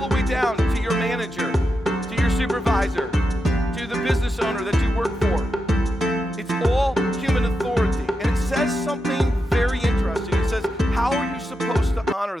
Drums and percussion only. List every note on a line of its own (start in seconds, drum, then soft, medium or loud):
0.11 kick medium
0.11 cross-stick medium
0.11 shaker medium
0.26 shaker medium
0.43 cross-stick medium
0.58 kick medium
0.58 shaker medium
0.75 shaker medium
0.90 shaker medium
1.22 shaker medium
1.39 shaker medium
1.54 kick loud
1.54 cross-stick medium
1.54 shaker medium
1.86 cross-stick loud
1.86 shaker medium
2.03 shaker medium
2.18 kick loud
2.18 shaker medium
2.50 cross-stick medium
2.50 shaker medium
2.66 kick medium
2.66 cross-stick medium
2.66 shaker medium
2.82 shaker medium
2.98 cross-stick loud
3.13 kick medium
3.13 shaker medium
3.30 shaker medium
3.45 kick medium
3.45 shaker medium
3.78 shaker medium
3.94 shaker medium
4.09 kick medium
4.09 cross-stick medium
4.09 shaker medium
4.41 cross-stick loud
4.41 shaker soft
4.58 shaker medium
4.73 kick loud
4.73 shaker medium
5.05 cross-stick medium
5.05 shaker medium
5.21 kick medium
5.21 cross-stick medium
5.21 shaker medium
5.37 shaker medium
5.54 cross-stick medium
5.69 kick medium
5.69 shaker medium
5.86 shaker medium
6.01 shaker medium
6.33 shaker soft
6.50 shaker medium
6.65 kick medium
6.65 cross-stick medium
6.65 shaker medium
6.97 cross-stick loud
6.97 shaker soft
7.13 shaker medium
7.28 kick loud
7.28 shaker medium
7.60 cross-stick medium
7.60 shaker medium
7.77 kick medium
7.77 cross-stick medium
7.77 shaker medium
7.92 shaker medium
8.09 cross-stick loud
8.24 kick medium
8.24 shaker medium
8.41 shaker medium
8.56 shaker medium
8.88 shaker medium
9.05 shaker medium
9.20 kick medium
9.20 cross-stick medium
9.20 shaker medium
9.52 kick medium
9.52 cross-stick loud
9.52 shaker soft
9.69 shaker medium
9.84 kick loud
9.84 shaker medium
10.16 cross-stick medium
10.16 shaker medium
10.32 kick medium
10.32 cross-stick medium
10.32 shaker medium
10.48 shaker medium
10.64 cross-stick loud
10.80 kick medium
10.80 shaker medium
10.96 shaker medium
11.12 shaker medium
11.44 shaker medium
11.61 shaker medium
11.76 kick loud
11.76 cross-stick medium
11.76 shaker medium
12.08 cross-stick loud
12.08 shaker soft